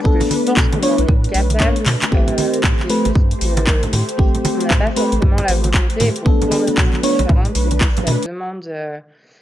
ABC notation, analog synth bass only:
X:1
M:4/4
L:1/16
Q:"Swing 16ths" 1/4=116
K:Am
V:1 name="Analog synth bass" clef=bass
B,,, z3 B,, z2 B,,, A,, z B,,,2 ^G,, z B,, z | A,,, z3 A,, z2 A,,, G,, z A,,,2 z2 A,, z | A,,, z3 A,, z2 A,,, G,, z A,,,2 z2 A,, z | B,,, z3 B,, z2 B,,, A,, z B,,,2 z2 B,, z |]